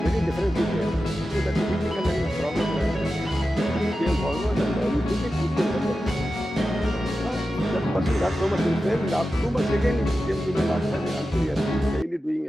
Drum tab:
CC |----------------|----------------|----------------|----------------|
HH |x-x-x-x-x-x-x-x-|x-x-x-x-x-x-x-x-|x-x-x-x-x-x-x-x-|x-x-x-x-x-x-----|
SD |----o----o--o---|----o----o--o---|----o-------o---|----o-------o---|
T2 |----------------|----------------|----------------|--------------o-|
FT |----------------|----------------|----------------|---------------o|
BD |o--o---o--------|oo----o---------|o--o---o--------|oo----o---------|

CC |x---------------|----------------|
HH |--x-x-x-x-x-x-x-|x-x-x-x-x-x-x-x-|
SD |----o-------o---|----o-------o---|
T2 |----------------|----------------|
FT |----------------|----------------|
BD |o---------o---o-|o---------o---o-|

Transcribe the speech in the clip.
very difference is there. So that is hitting and then problems there. He came forward and uh, he filled it within one day. Uh, that person got so much inspired, and after two months again, it came to me and asked, "Sorry, uncle, you are still daily doing.